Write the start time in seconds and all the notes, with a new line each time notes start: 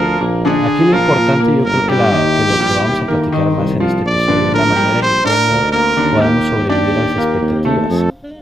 Already playing: D2 F3 F4 A#4
0.21 A#1 A#3 A#4
0.45 D3 D4 G#4
0.92 A#1 F3 F4 A#4
1.17 A#2
1.40 A#3 A#4
1.65 G1 A#4
1.89 G3 G4
2.12 D#2 D#3 D#4
2.48 A#1
2.60 G3 G4
2.86 D#2
3.08 D#3 A#3 A#4
3.32 D#3 D#4
3.57 C2
3.80 F3 F4
4.05 A#1 D5
4.28 D3 D4
4.54 A#4
4.65 A#1
4.76 A#1 G3 G4
5.02 C5
5.24 D4 A#4 D5
5.49 D2
5.72 A#3 A#4
5.97 D#2 D3 D4
6.21 A#3 G4 A#4
6.57 D#2
6.69 D#2 D4 G4 D5
7.17 A#3 A#4
7.41 D#2
7.65 A3 A4
7.89 F2 A4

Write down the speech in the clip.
Aquí lo importante yo creo que, la, que lo que vamos a platicar más en este episodio es la manera en cómo podamos sobrevivir a las expectativas.